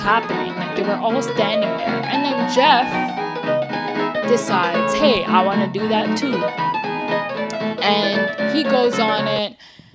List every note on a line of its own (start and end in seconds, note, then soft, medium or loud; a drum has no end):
0.03 0.29 D#2 medium
0.03 0.22 D#3 medium
0.03 0.22 F#3 medium
0.03 0.23 B3 medium
0.03 0.23 D#4 medium
0.03 0.23 A4 medium
0.08 0.21 A4 medium
0.23 0.32 G#4 medium
0.29 0.55 E2 medium
0.29 0.40 D#3 medium
0.29 0.40 F#3 medium
0.29 0.40 B3 medium
0.29 0.40 D#4 medium
0.29 0.40 A4 loud
0.34 0.46 F#4 medium
0.50 0.58 E4 medium
0.56 0.81 F#2 medium
0.56 0.71 D#3 medium
0.56 0.71 F#3 medium
0.56 0.71 B3 medium
0.56 0.71 D#4 medium
0.56 0.71 A4 medium
0.61 0.73 D#4 medium
0.72 0.83 B3 soft
0.72 0.82 D#4 medium
0.72 0.81 F#4 medium
0.72 0.82 A4 medium
0.82 1.08 D#2 medium
0.82 0.93 D#3 medium
0.82 0.93 F#3 medium
0.82 0.93 B3 medium
0.82 0.93 D#4 medium
0.82 0.93 A4 loud
1.08 1.34 C#2 medium
1.08 1.27 C#3 medium
1.08 1.27 E3 medium
1.08 1.27 A#3 medium
1.08 1.27 C#4 medium
1.08 1.28 F#4 medium
1.28 1.36 B4 medium
1.35 1.60 E2 medium
1.35 1.45 C#3 medium
1.35 1.45 E3 loud
1.35 1.46 A#3 medium
1.35 1.46 C#4 medium
1.35 1.46 F#4 loud
1.35 1.51 C#5 medium
1.52 1.63 D#5 medium
1.60 1.86 D#2 medium
1.60 1.75 C#3 medium
1.60 1.75 E3 medium
1.60 1.76 A#3 medium
1.60 1.75 C#4 medium
1.60 1.75 F#4 medium
1.60 1.77 E5 medium
1.76 1.86 A#3 soft
1.76 1.86 C#4 medium
1.76 1.86 F#4 medium
1.76 1.88 F5 medium
1.86 2.11 C#2 loud
1.86 1.97 C#3 medium
1.86 1.97 E3 medium
1.86 1.97 A#3 medium
1.86 1.97 C#4 medium
1.86 1.97 F#4 medium
1.86 2.02 F#5 medium
2.03 2.13 G#5 medium
2.12 2.38 B1 medium
2.12 2.31 B2 medium
2.12 2.31 F#3 medium
2.12 2.31 B3 medium
2.12 2.31 D#4 medium
2.12 2.31 F#4 medium
2.12 2.28 A5 loud
2.31 2.40 C#5 medium
2.37 2.64 A1 medium
2.37 2.49 B2 medium
2.37 2.49 F#3 medium
2.37 2.49 B3 medium
2.37 2.49 D#4 medium
2.37 2.49 F#4 medium
2.37 2.54 F#5 medium
2.56 2.68 B5 loud
2.65 2.90 B1 medium
2.65 2.79 B2 medium
2.65 2.80 F#3 medium
2.65 2.80 B3 medium
2.65 2.79 D#4 medium
2.65 2.78 F#4 medium
2.65 2.81 A5 medium
2.79 2.90 B3 soft
2.79 2.91 D#4 soft
2.79 2.90 F#4 medium
2.79 2.92 G#5 medium
2.91 3.16 D#2 medium
2.91 3.01 B2 medium
2.91 3.02 F#3 medium
2.91 3.01 B3 medium
2.91 3.02 D#4 medium
2.91 3.02 F#4 loud
2.91 3.07 G5 medium
3.08 3.19 F#5 medium
3.16 3.42 E2 medium
3.16 3.35 E3 medium
3.16 3.35 B3 medium
3.16 3.35 D#4 medium
3.16 3.35 G#4 medium
3.16 3.33 G#5 loud
3.35 3.45 B4 medium
3.43 3.69 C#2 medium
3.43 3.53 E3 medium
3.43 3.53 B3 medium
3.43 3.54 D#4 medium
3.43 3.54 G#4 medium
3.43 3.60 D#5 medium
3.62 3.71 F#5 medium
3.69 3.95 D#2 medium
3.69 3.84 E3 medium
3.69 3.84 B3 medium
3.69 3.84 D#4 medium
3.69 3.83 G#4 medium
3.69 3.86 G#5 loud
3.84 3.94 B3 medium
3.84 3.94 D#4 medium
3.84 3.94 G#4 medium
3.84 3.97 F#5 medium
3.94 4.20 E2 medium
3.94 4.05 E3 medium
3.94 4.06 B3 medium
3.94 4.06 D#4 medium
3.94 4.06 G#4 loud
3.99 4.12 E5 medium
4.15 4.23 D#5 medium
4.20 4.46 A2 medium
4.20 4.40 C#3 medium
4.20 4.40 E3 medium
4.20 4.40 A3 medium
4.20 4.40 C#4 medium
4.20 4.40 G#4 medium
4.20 4.37 C#5 medium
4.39 4.48 E4 soft
4.46 4.72 G#2 medium
4.46 4.58 C#3 loud
4.46 4.58 E3 medium
4.46 4.58 A3 medium
4.46 4.58 C#4 loud
4.46 4.58 G#4 medium
4.46 4.63 G#4 medium
4.63 4.74 B4 medium
4.73 4.98 F#2 medium
4.73 4.88 C#3 medium
4.73 4.88 E3 medium
4.73 4.88 A3 medium
4.73 4.88 C#4 medium
4.73 4.87 G#4 medium
4.73 5.52 C#5 medium
4.88 5.00 A3 medium
4.88 4.99 C#4 medium
4.88 4.99 G#4 medium
4.99 5.24 E2 medium
4.99 5.10 C#3 loud
4.99 5.11 E3 medium
4.99 5.11 A3 loud
4.99 5.11 C#4 medium
4.99 5.11 G#4 loud
5.25 5.50 B1 medium
5.25 5.44 B2 medium
5.25 5.44 F#3 medium
5.25 5.45 A3 medium
5.25 5.45 D#4 medium
5.25 5.45 F#4 medium
5.51 5.76 C#2 medium
5.51 5.62 B2 medium
5.51 5.62 F#3 loud
5.51 5.62 A3 medium
5.51 5.62 D#4 medium
5.51 5.62 F#4 loud
5.77 5.91 D#2 medium
5.77 5.92 B2 medium
5.77 5.92 F#3 medium
5.77 5.92 A3 medium
5.77 5.93 D#4 medium
5.77 5.92 F#4 medium
5.92 6.03 A3 medium
5.92 6.04 D#4 medium
5.92 6.03 F#4 medium
5.92 muted upright bass stroke soft
6.03 6.29 B1 loud
6.03 6.14 B2 loud
6.03 6.15 F#3 medium
6.03 6.14 A3 loud
6.03 6.15 D#4 medium
6.03 6.15 F#4 loud
6.22 6.31 A#4 medium
6.30 6.55 E1 medium
6.30 6.49 E3 medium
6.30 6.49 B3 medium
6.30 6.49 D#4 medium
6.30 6.49 G#4 medium
6.30 6.40 B4 medium
6.41 6.47 D#5 medium
6.48 6.56 F#5 medium
6.56 6.81 F#1 loud
6.56 6.67 E3 loud
6.56 6.67 B3 medium
6.56 6.67 D#4 loud
6.56 6.67 G#4 medium
6.56 6.72 B5 medium
6.74 6.83 A5 medium
6.82 7.07 G#1 medium
6.82 6.97 E3 medium
6.82 6.97 B3 medium
6.82 6.97 D#4 medium
6.82 6.97 G#4 medium
6.82 7.26 G#5 medium
6.98 7.07 B3 medium
6.98 7.07 D#4 medium
6.98 7.07 G#4 medium
7.08 7.34 B1 loud
7.08 7.18 E3 medium
7.08 7.18 B3 medium
7.08 7.18 D#4 loud
7.08 7.19 G#4 medium
7.08 7.26 D#5 medium
7.29 7.32 C#5 medium
7.34 7.59 A1 medium
7.34 7.52 B2 medium
7.34 7.53 E3 medium
7.34 7.53 A3 medium
7.34 7.53 E4 medium
7.34 7.53 A4 medium
7.34 7.42 D5 medium
7.52 7.77 E5 medium
7.59 7.86 A2 medium
7.59 7.70 B2 medium
7.59 7.70 E3 medium
7.59 7.71 A3 medium
7.59 7.71 E4 medium
7.59 7.71 A4 medium
7.78 8.01 B4 medium
7.86 8.12 F#2 medium
7.86 8.01 B2 medium
7.86 8.01 E3 medium
7.86 8.01 A3 medium
7.86 8.01 E4 medium
7.86 8.00 A4 medium
8.01 8.11 A3 soft
8.01 8.11 E4 medium
8.01 8.11 A4 medium
8.01 8.07 D5 medium
8.12 8.38 G#2 medium
8.12 8.23 B2 medium
8.12 8.23 E3 medium
8.12 8.23 A3 medium
8.12 8.23 E4 medium
8.12 8.23 A4 medium
8.12 8.29 D5 medium
8.27 8.39 E5 medium
8.38 8.64 A2 medium
8.38 8.57 D3 medium
8.38 8.57 F#3 medium
8.38 8.57 A3 medium
8.38 8.58 C#4 medium
8.38 8.57 F#4 medium
8.38 8.63 D5 medium
8.64 8.90 F#2 medium
8.64 8.75 D3 medium
8.64 8.76 F#3 medium
8.64 8.76 A3 medium
8.64 8.76 C#4 medium
8.64 8.76 F#4 medium
8.64 8.83 C#5 medium
8.83 8.87 B4 medium
8.91 9.16 D2 medium
8.91 9.06 D3 medium
8.91 9.06 F#3 medium
8.91 9.06 A3 medium
8.91 9.05 C#4 medium
8.91 9.04 F#4 medium
8.91 9.08 A4 medium
9.05 9.16 A3 soft
9.05 9.17 C#4 medium
9.05 9.16 F#4 medium
9.05 9.13 D5 medium
9.17 9.39 C#2 medium
9.17 9.27 D3 medium
9.17 9.27 F#3 medium
9.17 9.28 A3 medium
9.17 9.28 C#4 medium
9.17 9.28 F#4 medium
9.17 9.35 C#5 medium
9.36 9.39 B4 medium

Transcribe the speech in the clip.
happening. Like they were all standing there. And then Jeff decides, hey, I want to do that too. And he goes on it